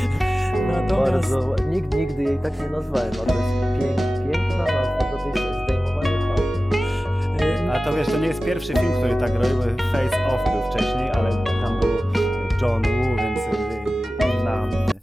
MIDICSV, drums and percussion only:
0, 0, Header, 1, 2, 480
1, 0, Start_track
1, 0, Tempo, 683371
1, 388, Time_signature, 4, 2, 24, 8
1, 10481, End_track
2, 0, Start_track
2, 0, Title_t, "Drums"
2, 26, Note_on_c, 9, 82, 50
2, 97, Note_off_c, 9, 82, 0
2, 145, Note_on_c, 9, 36, 78
2, 216, Note_off_c, 9, 36, 0
2, 269, Note_on_c, 9, 82, 52
2, 339, Note_off_c, 9, 82, 0
2, 390, Note_on_c, 9, 82, 68
2, 460, Note_off_c, 9, 82, 0
2, 513, Note_on_c, 9, 82, 49
2, 583, Note_off_c, 9, 82, 0
2, 627, Note_on_c, 9, 82, 42
2, 629, Note_on_c, 9, 36, 78
2, 697, Note_off_c, 9, 82, 0
2, 699, Note_off_c, 9, 36, 0
2, 743, Note_on_c, 9, 82, 53
2, 813, Note_off_c, 9, 82, 0
2, 865, Note_on_c, 9, 37, 102
2, 870, Note_on_c, 9, 82, 70
2, 935, Note_off_c, 9, 37, 0
2, 940, Note_off_c, 9, 82, 0
2, 987, Note_on_c, 9, 82, 44
2, 1057, Note_off_c, 9, 82, 0
2, 1109, Note_on_c, 9, 36, 92
2, 1110, Note_on_c, 9, 82, 50
2, 1179, Note_off_c, 9, 36, 0
2, 1180, Note_off_c, 9, 82, 0
2, 1226, Note_on_c, 9, 82, 46
2, 1296, Note_off_c, 9, 82, 0
2, 1346, Note_on_c, 9, 82, 65
2, 1347, Note_on_c, 9, 36, 78
2, 1417, Note_off_c, 9, 36, 0
2, 1417, Note_off_c, 9, 82, 0
2, 1467, Note_on_c, 9, 37, 32
2, 1468, Note_on_c, 9, 82, 50
2, 1537, Note_off_c, 9, 37, 0
2, 1538, Note_off_c, 9, 82, 0
2, 1591, Note_on_c, 9, 82, 48
2, 1661, Note_off_c, 9, 82, 0
2, 1716, Note_on_c, 9, 82, 48
2, 1786, Note_off_c, 9, 82, 0
2, 2072, Note_on_c, 9, 38, 75
2, 2143, Note_off_c, 9, 38, 0
2, 2193, Note_on_c, 9, 38, 80
2, 2263, Note_off_c, 9, 38, 0
2, 2311, Note_on_c, 9, 36, 105
2, 2313, Note_on_c, 9, 49, 91
2, 2381, Note_off_c, 9, 36, 0
2, 2384, Note_off_c, 9, 49, 0
2, 2443, Note_on_c, 9, 82, 51
2, 2513, Note_off_c, 9, 82, 0
2, 2672, Note_on_c, 9, 82, 56
2, 2742, Note_off_c, 9, 82, 0
2, 2794, Note_on_c, 9, 38, 103
2, 2799, Note_on_c, 9, 82, 69
2, 2864, Note_off_c, 9, 38, 0
2, 2869, Note_off_c, 9, 82, 0
2, 2915, Note_on_c, 9, 82, 48
2, 2985, Note_off_c, 9, 82, 0
2, 3163, Note_on_c, 9, 82, 50
2, 3233, Note_off_c, 9, 82, 0
2, 3279, Note_on_c, 9, 82, 75
2, 3349, Note_off_c, 9, 82, 0
2, 3398, Note_on_c, 9, 82, 54
2, 3468, Note_off_c, 9, 82, 0
2, 3516, Note_on_c, 9, 36, 85
2, 3586, Note_off_c, 9, 36, 0
2, 3645, Note_on_c, 9, 82, 50
2, 3715, Note_off_c, 9, 82, 0
2, 3761, Note_on_c, 9, 82, 78
2, 3762, Note_on_c, 9, 38, 100
2, 3831, Note_off_c, 9, 82, 0
2, 3833, Note_off_c, 9, 38, 0
2, 3881, Note_on_c, 9, 82, 49
2, 3951, Note_off_c, 9, 82, 0
2, 3994, Note_on_c, 9, 36, 85
2, 4065, Note_off_c, 9, 36, 0
2, 4118, Note_on_c, 9, 82, 53
2, 4189, Note_off_c, 9, 82, 0
2, 4239, Note_on_c, 9, 82, 71
2, 4310, Note_off_c, 9, 82, 0
2, 4358, Note_on_c, 9, 82, 51
2, 4428, Note_off_c, 9, 82, 0
2, 4475, Note_on_c, 9, 82, 46
2, 4476, Note_on_c, 9, 36, 81
2, 4546, Note_off_c, 9, 36, 0
2, 4546, Note_off_c, 9, 82, 0
2, 4593, Note_on_c, 9, 82, 58
2, 4663, Note_off_c, 9, 82, 0
2, 4717, Note_on_c, 9, 38, 103
2, 4722, Note_on_c, 9, 82, 75
2, 4787, Note_off_c, 9, 38, 0
2, 4792, Note_off_c, 9, 82, 0
2, 4833, Note_on_c, 9, 82, 46
2, 4903, Note_off_c, 9, 82, 0
2, 5070, Note_on_c, 9, 82, 49
2, 5141, Note_off_c, 9, 82, 0
2, 5192, Note_on_c, 9, 36, 77
2, 5192, Note_on_c, 9, 82, 71
2, 5262, Note_off_c, 9, 36, 0
2, 5262, Note_off_c, 9, 82, 0
2, 5311, Note_on_c, 9, 82, 56
2, 5381, Note_off_c, 9, 82, 0
2, 5558, Note_on_c, 9, 82, 48
2, 5628, Note_off_c, 9, 82, 0
2, 5670, Note_on_c, 9, 82, 79
2, 5671, Note_on_c, 9, 38, 99
2, 5740, Note_off_c, 9, 82, 0
2, 5741, Note_off_c, 9, 38, 0
2, 5798, Note_on_c, 9, 82, 54
2, 5869, Note_off_c, 9, 82, 0
2, 5915, Note_on_c, 9, 82, 52
2, 5985, Note_off_c, 9, 82, 0
2, 6037, Note_on_c, 9, 82, 56
2, 6108, Note_off_c, 9, 82, 0
2, 6150, Note_on_c, 9, 36, 118
2, 6151, Note_on_c, 9, 82, 78
2, 6220, Note_off_c, 9, 36, 0
2, 6221, Note_off_c, 9, 82, 0
2, 6276, Note_on_c, 9, 82, 47
2, 6346, Note_off_c, 9, 82, 0
2, 6394, Note_on_c, 9, 82, 44
2, 6464, Note_off_c, 9, 82, 0
2, 6506, Note_on_c, 9, 82, 55
2, 6577, Note_off_c, 9, 82, 0
2, 6627, Note_on_c, 9, 38, 108
2, 6632, Note_on_c, 9, 82, 71
2, 6698, Note_off_c, 9, 38, 0
2, 6703, Note_off_c, 9, 82, 0
2, 6752, Note_on_c, 9, 82, 47
2, 6822, Note_off_c, 9, 82, 0
2, 6987, Note_on_c, 9, 82, 51
2, 7058, Note_off_c, 9, 82, 0
2, 7108, Note_on_c, 9, 82, 75
2, 7179, Note_off_c, 9, 82, 0
2, 7230, Note_on_c, 9, 82, 55
2, 7300, Note_off_c, 9, 82, 0
2, 7349, Note_on_c, 9, 36, 85
2, 7419, Note_off_c, 9, 36, 0
2, 7481, Note_on_c, 9, 82, 48
2, 7551, Note_off_c, 9, 82, 0
2, 7590, Note_on_c, 9, 82, 76
2, 7591, Note_on_c, 9, 38, 93
2, 7660, Note_off_c, 9, 82, 0
2, 7662, Note_off_c, 9, 38, 0
2, 7713, Note_on_c, 9, 82, 56
2, 7784, Note_off_c, 9, 82, 0
2, 7824, Note_on_c, 9, 36, 104
2, 7894, Note_off_c, 9, 36, 0
2, 7945, Note_on_c, 9, 82, 52
2, 8015, Note_off_c, 9, 82, 0
2, 8063, Note_on_c, 9, 82, 72
2, 8133, Note_off_c, 9, 82, 0
2, 8188, Note_on_c, 9, 82, 49
2, 8258, Note_off_c, 9, 82, 0
2, 8304, Note_on_c, 9, 36, 77
2, 8374, Note_off_c, 9, 36, 0
2, 8413, Note_on_c, 9, 82, 56
2, 8483, Note_off_c, 9, 82, 0
2, 8537, Note_on_c, 9, 38, 108
2, 8542, Note_on_c, 9, 82, 77
2, 8607, Note_off_c, 9, 38, 0
2, 8612, Note_off_c, 9, 82, 0
2, 8659, Note_on_c, 9, 82, 47
2, 8729, Note_off_c, 9, 82, 0
2, 8781, Note_on_c, 9, 82, 52
2, 8783, Note_on_c, 9, 36, 99
2, 8851, Note_off_c, 9, 82, 0
2, 8854, Note_off_c, 9, 36, 0
2, 8904, Note_on_c, 9, 82, 51
2, 8975, Note_off_c, 9, 82, 0
2, 9023, Note_on_c, 9, 36, 90
2, 9024, Note_on_c, 9, 82, 71
2, 9093, Note_off_c, 9, 36, 0
2, 9094, Note_off_c, 9, 82, 0
2, 9150, Note_on_c, 9, 82, 58
2, 9220, Note_off_c, 9, 82, 0
2, 9271, Note_on_c, 9, 82, 48
2, 9341, Note_off_c, 9, 82, 0
2, 9392, Note_on_c, 9, 82, 52
2, 9462, Note_off_c, 9, 82, 0
2, 9498, Note_on_c, 9, 82, 77
2, 9499, Note_on_c, 9, 38, 96
2, 9568, Note_off_c, 9, 82, 0
2, 9570, Note_off_c, 9, 38, 0
2, 9626, Note_on_c, 9, 82, 53
2, 9696, Note_off_c, 9, 82, 0
2, 9864, Note_on_c, 9, 82, 52
2, 9935, Note_off_c, 9, 82, 0
2, 9981, Note_on_c, 9, 36, 112
2, 9982, Note_on_c, 9, 82, 74
2, 10051, Note_off_c, 9, 36, 0
2, 10052, Note_off_c, 9, 82, 0
2, 10105, Note_on_c, 9, 82, 45
2, 10175, Note_off_c, 9, 82, 0
2, 10215, Note_on_c, 9, 82, 43
2, 10286, Note_off_c, 9, 82, 0
2, 10331, Note_on_c, 9, 82, 57
2, 10401, Note_off_c, 9, 82, 0
2, 10450, Note_on_c, 9, 38, 110
2, 10455, Note_on_c, 9, 82, 73
2, 10481, Note_off_c, 9, 38, 0
2, 10481, Note_off_c, 9, 82, 0
2, 10481, End_track
0, 0, End_of_file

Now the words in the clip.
Natomiast... Bardzo... Nikt nigdy jej tak nie nazwałem, a to jest pięk, piękna nazwa dla tej sceny. Zdejmowanie twarzy. Y, a to wiesz, to nie jest pierwszy film, który tak robił, bo Face Off był wcześniej, ale tam był John Woo, więc y, inna